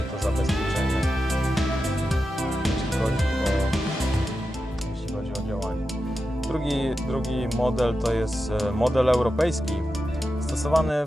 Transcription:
Already playing: analog synth pad C3 E3 G3 E4 G4, clean electric guitar C4
0.22 analog synth bass C2, clean electric guitar E4 C5, closed hi-hat, shaker
0.35 clean electric guitar C4, shaker
0.49 analog synth bass G1, clean electric guitar G4, tenor saxophone A4, string machine A5, kick, snare, closed hi-hat, shaker
0.75 analog synth bass C2, clean electric guitar C4 E4, closed hi-hat, shaker
0.89 clean electric guitar C4, shaker
1.03 analog synth bass C2, clean electric guitar C4, tenor saxophone G4, string machine G5, kick, closed hi-hat, shaker
1.16 analog synth bass C2
1.30 analog synth bass C2, clean electric guitar E4 C5, closed hi-hat, shaker
1.43 clean electric guitar C4, shaker
1.57 analog synth bass C2, clean electric guitar C4 G4, tenor saxophone E4, string machine E5, kick, snare, closed hi-hat, shaker
1.84 analog synth bass G1, clean electric guitar C4 E4, open hi-hat, shaker
1.97 clean electric guitar C4, shaker
2.11 analog synth bass C2, clean electric guitar C4 G4, analog synth pad D4, tenor saxophone G4, string machine G5, kick, closed hi-hat, shaker
2.38 analog synth bass C2, clean electric guitar E4 C5, closed hi-hat, shaker
2.51 clean electric guitar C4, shaker
2.65 analog synth bass G1, clean electric guitar C4 G4, kick, snare, closed hi-hat, shaker
2.92 analog synth bass C2, clean electric guitar C4 E4, tenor saxophone B4, string machine B5, closed hi-hat, shaker
3.05 clean electric guitar C4, shaker
3.19 analog synth bass C2, clean electric guitar C4, tenor saxophone C5, string machine C6, kick, closed hi-hat, shaker
3.33 analog synth bass C2
3.46 analog synth bass C2, clean electric guitar E4 C5, snare, closed hi-hat, shaker
3.60 clean electric guitar C4, shaker
3.73 analog synth bass C2, clean electric guitar G4, kick, snare, closed hi-hat, high tom, shaker
3.87 high tom
4.00 analog synth bass C2, clean electric guitar C4 E4, open hi-hat, shaker
4.13 clean electric guitar C4, mid tom, shaker
4.27 analog synth bass A1, analog synth pad C3 E3 A3 E4 A4, clean electric guitar A3, closed hi-hat
4.54 clean electric guitar C4 A4, closed hi-hat
4.68 clean electric guitar A3
4.81 clean electric guitar E4, closed hi-hat
5.08 clean electric guitar A3 C4, closed hi-hat
5.22 clean electric guitar A3
5.35 clean electric guitar A3, closed hi-hat
5.62 clean electric guitar C4 A4, closed hi-hat
5.76 clean electric guitar A3
5.89 clean electric guitar A3 E4, closed hi-hat
6.16 clean electric guitar A3 C4, closed hi-hat
6.30 clean electric guitar A3
6.43 clean electric guitar A3 E4, closed hi-hat
6.70 clean electric guitar C4 A4, closed hi-hat
6.84 clean electric guitar A3
6.97 clean electric guitar A3 E4, closed hi-hat
7.24 clean electric guitar A3 C4, closed hi-hat
7.38 clean electric guitar A3
7.51 clean electric guitar A3, closed hi-hat
7.78 clean electric guitar C4 A4, closed hi-hat
7.92 clean electric guitar A3
8.06 clean electric guitar E4, closed hi-hat
8.32 clean electric guitar A3 C4, closed hi-hat
8.46 clean electric guitar A3
8.59 analog synth bass D2, analog synth pad D3 F3 E4, clean electric guitar A3 D4, closed hi-hat
8.87 clean electric guitar D4 D5, closed hi-hat
9.00 clean electric guitar D4
9.13 clean electric guitar A3 A4, closed hi-hat
9.41 clean electric guitar D4, closed hi-hat
9.54 clean electric guitar D4
9.67 clean electric guitar D4 E4, closed hi-hat
9.95 clean electric guitar D4 D5, closed hi-hat
10.08 clean electric guitar D4
10.21 clean electric guitar A3 A4, closed hi-hat
10.49 clean electric guitar D4, closed hi-hat
10.62 clean electric guitar D4
10.76 clean electric guitar A3 D4, closed hi-hat

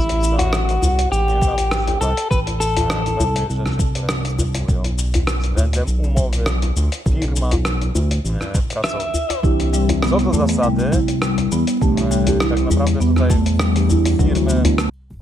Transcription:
Already playing: analog synth bass A1, electric slide guitar E4
0.09 closed hi-hat, djembe tone, shaker
0.23 djembe slap, shaker
0.39 electric slide guitar F#4, closed hi-hat, djembe bass, shaker
0.53 cross-stick, shaker
0.69 closed hi-hat, shaker
0.82 analog synth bass C2, djembe bass, shaker
0.99 closed hi-hat, djembe slap, shaker
1.12 analog synth bass A1, electric slide guitar G4, shaker
1.28 djembe slap, shaker
1.41 kick, djembe slap, shaker
1.58 closed hi-hat, djembe tone, shaker
1.71 cross-stick, shaker
1.87 closed hi-hat, djembe tone, shaker
2.01 analog synth bass C2, electric slide guitar A4, djembe slap, shaker
2.17 closed hi-hat, shaker
2.31 analog synth bass A1, electric slide guitar B4, kick, djembe tone, shaker
2.47 closed hi-hat, djembe tone, shaker
2.60 electric slide guitar A4, djembe slap, shaker
2.77 closed hi-hat, djembe bass, shaker
2.90 cross-stick, shaker
3.06 closed hi-hat, djembe tone, shaker
3.20 analog synth bass C2, djembe bass, shaker
3.36 closed hi-hat, djembe slap, shaker
3.49 analog synth bass C2, shaker
3.66 cross-stick, djembe tone, shaker
3.79 kick, djembe slap, shaker
3.95 closed hi-hat, shaker
4.09 cross-stick, shaker
4.25 closed hi-hat, shaker
4.38 djembe bass, shaker
4.55 closed hi-hat, djembe slap, djembe tone, shaker
4.68 analog synth bass B1, kick, djembe tone, shaker
4.84 closed hi-hat, djembe tone, shaker
4.98 djembe slap, shaker
5.14 closed hi-hat, djembe bass, shaker
5.27 cross-stick, shaker
5.44 closed hi-hat, shaker
5.57 analog synth bass D2, djembe bass, shaker
5.73 closed hi-hat, djembe slap, shaker
5.87 analog synth bass B1, shaker
6.04 djembe slap, shaker
6.16 kick, djembe slap, shaker
6.33 closed hi-hat, djembe tone, shaker
6.46 cross-stick, shaker
6.62 closed hi-hat, djembe tone, shaker
6.76 analog synth bass D2, djembe slap, shaker
6.92 closed hi-hat, shaker
7.06 analog synth bass B1, kick, djembe tone, shaker
7.22 closed hi-hat, djembe tone, shaker
7.36 djembe slap, shaker
7.51 closed hi-hat, djembe bass, shaker
7.65 cross-stick, shaker
7.82 closed hi-hat, djembe tone, shaker
7.95 analog synth bass D2, djembe bass, shaker
8.11 closed hi-hat, djembe slap, shaker
8.24 analog synth bass A1, shaker
8.41 cross-stick, djembe tone, shaker
8.54 kick, djembe slap, shaker
8.70 closed hi-hat, shaker
8.84 electric slide guitar E5, cross-stick, shaker
9.00 closed hi-hat, shaker
9.14 djembe bass, shaker
9.30 closed hi-hat, djembe slap, djembe tone, shaker
9.42 analog synth bass C2, synth keys E3 C4 D4 G4, marimba E4, kick, djembe tone, shaker
9.60 closed hi-hat, djembe tone, shaker
9.73 marimba G3, djembe slap, shaker
9.88 synth keys E3 C4 D4 E4, closed hi-hat, djembe bass, shaker
10.02 marimba B3, cross-stick, shaker
10.19 closed hi-hat, shaker
10.33 analog synth bass E2, marimba A3, djembe bass, shaker
10.49 closed hi-hat, djembe slap, shaker
10.63 analog synth bass C2, marimba G3, shaker
10.79 djembe slap, shaker
10.92 marimba E4, kick, djembe slap, shaker
11.08 closed hi-hat, djembe tone, shaker
11.22 marimba G3, cross-stick, shaker
11.38 closed hi-hat, djembe tone, shaker
11.51 analog synth bass E2, marimba B3, djembe slap, shaker
11.67 closed hi-hat, shaker
11.80 analog synth bass C2, synth keys E3 D4 G4, marimba A3, kick, djembe tone, shaker
11.97 closed hi-hat, djembe tone, shaker
12.11 marimba G3, djembe slap, shaker
12.26 synth keys E3 C4 D4 G4, closed hi-hat, djembe bass, shaker
12.40 marimba E4, cross-stick, shaker
12.57 closed hi-hat, djembe tone, shaker
12.70 analog synth bass E2, marimba G3, djembe bass, shaker
12.87 closed hi-hat, djembe slap, shaker
13.00 analog synth bass E2, marimba B3, shaker
13.16 cross-stick, djembe tone, shaker
13.30 marimba A3, kick, djembe slap, shaker
13.46 closed hi-hat, shaker
13.59 marimba G3, cross-stick, shaker
13.75 synth keys E3 D4 G4, closed hi-hat, shaker
13.90 marimba E4, djembe bass, shaker
14.05 closed hi-hat, djembe slap, djembe tone, shaker
14.18 analog synth bass D2, synth keys E3 A3 D4 F#4, marimba F#3, kick, djembe tone, shaker
14.35 closed hi-hat, djembe tone, shaker
14.48 marimba B3, djembe slap, shaker
14.64 synth keys E3 A3 D4 E4, closed hi-hat, djembe bass, shaker
14.78 marimba A3, cross-stick, shaker

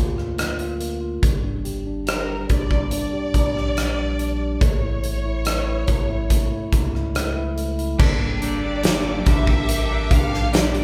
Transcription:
Already playing: sub bass D2, tine electric piano A#3 F4, violin section C5
0.17 tine electric piano F4, cross-stick
0.38 tine electric piano A#3, cross-stick, closed hi-hat
0.59 tine electric piano F4, closed hi-hat
0.80 tine electric piano A#3, closed hi-hat
1.01 tine electric piano F4
1.22 sub bass G1, tine electric piano G3, kick, closed hi-hat
1.44 tine electric piano D4
1.65 tine electric piano G4, closed hi-hat
1.87 tine electric piano D4
2.07 tine electric piano G4, violin section A#4, cross-stick, closed hi-hat
2.29 tine electric piano G3
2.49 sub bass G1, tine electric piano D4, violin section D5, kick, closed hi-hat
2.71 tine electric piano G3, kick
2.91 tine electric piano D4, violin section D5, closed hi-hat
3.13 tine electric piano G4
3.34 sub bass A#1, tine electric piano D4, kick, closed hi-hat
3.55 tine electric piano G4, cross-stick
3.77 tine electric piano D4, cross-stick, closed hi-hat
3.98 tine electric piano G3
4.19 tine electric piano D4, closed hi-hat
4.40 tine electric piano G3
4.61 sub bass A1, tine electric piano A3, violin section C#5, kick, closed hi-hat
4.83 tine electric piano E4
5.03 tine electric piano A3, closed hi-hat
5.25 tine electric piano E4
5.45 tine electric piano A3, cross-stick, closed hi-hat
5.67 tine electric piano E4
5.87 sub bass A1, tine electric piano A3, kick, closed hi-hat
6.10 tine electric piano E4
6.30 tine electric piano A3, kick, closed hi-hat
6.52 tine electric piano E4
6.72 sub bass C#2, tine electric piano A3, kick, closed hi-hat
6.94 tine electric piano E4, cross-stick
7.15 tine electric piano A3, cross-stick, closed hi-hat
7.36 tine electric piano E4
7.57 tine electric piano A3, closed hi-hat
7.78 tine electric piano E4, closed hi-hat
7.99 sub bass G1, clean electric guitar G3 A#3 D4 G4 A4, tine electric piano G3, string section A#3 G5 A5 D6, kick, crash
8.41 clean electric guitar A#3 D4 G4 A4, tine electric piano D4, violin section D5, closed hi-hat
8.62 clean electric guitar D4 G4 A4
8.83 clean electric guitar G3 A#3 D4 G4 A4, tine electric piano G4, snare, closed hi-hat, tambourine
9.25 sub bass A1, clean electric guitar A#3 D4 G4 A4, tine electric piano D4, violin section E5, kick, closed hi-hat
9.47 clean electric guitar D4 G4 A4, kick
9.69 tine electric piano A#4, closed hi-hat
9.89 clean electric guitar D4 G4 A4
10.10 sub bass A#1, clean electric guitar A#3 D4 G4 A4, tine electric piano D4, violin section F5, kick, closed hi-hat
10.34 snare
10.52 clean electric guitar G3 A#3 D4 G4 A4, tine electric piano G4, violin section D5, snare, closed hi-hat, tambourine
10.74 closed hi-hat

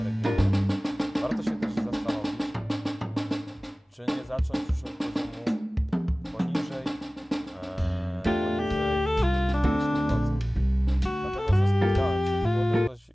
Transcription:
Already playing: upright bass A2
0.24 hollow-body jazz guitar G3 D4 F4 A#4, snare, ride
0.38 upright bass G2, snare
0.53 snare
0.69 snare
0.84 snare, hi-hat pedal
1.00 snare
1.15 snare
1.31 high tom
1.47 high tom
1.62 high tom
1.77 hi-hat pedal, high tom
1.93 snare
2.08 snare
2.24 snare
2.40 snare
2.54 floor tom
2.70 snare, hi-hat pedal
2.85 snare
3.01 floor tom
3.16 snare
3.31 snare
3.47 snare
3.63 snare, hi-hat pedal
4.08 snare
4.39 kick
4.54 snare, hi-hat pedal
4.69 kick
4.85 snare
5.00 snare
5.16 snare
5.32 snare
5.46 hi-hat pedal, high tom
5.77 kick
5.93 mid tom
6.08 kick
6.24 snare
6.39 hi-hat pedal, mid tom
6.55 snare
6.71 snare
6.86 snare
7.01 snare
7.16 snare
7.31 snare, hi-hat pedal
7.46 snare
7.62 snare
7.78 upright bass F2, kick, crash
8.24 upright bass E2, hollow-body jazz guitar A3 D4 G4, alto saxophone F4, kick, hi-hat pedal, ride
8.59 alto saxophone G4
8.70 upright bass D2, kick, ride
9.06 alto saxophone A4
9.17 upright bass C2, kick, hi-hat pedal, ride
9.23 alto saxophone F4
9.33 snare
9.48 snare, ride
9.54 alto saxophone D4
9.63 upright bass D2, hollow-body jazz guitar D3 A3 C4 F#4, kick, ride
9.79 snare
9.94 snare
10.09 upright bass A#1, kick, hi-hat pedal, ride
10.41 ride
10.56 upright bass C2, kick
10.87 snare
11.02 upright bass D2, alto saxophone F#4, kick, hi-hat pedal, ride
11.33 muted upright bass stroke, ride
11.38 alto saxophone A4
11.48 upright bass G2, kick, ride
11.52 alto saxophone G4
11.81 hollow-body jazz guitar G3 A#3 F4 A4
11.95 upright bass F2, kick, hi-hat pedal, ride
12.26 ride
12.41 upright bass A2, kick
12.45 alto saxophone F4
12.73 hollow-body jazz guitar G3 A#3 F4 A4

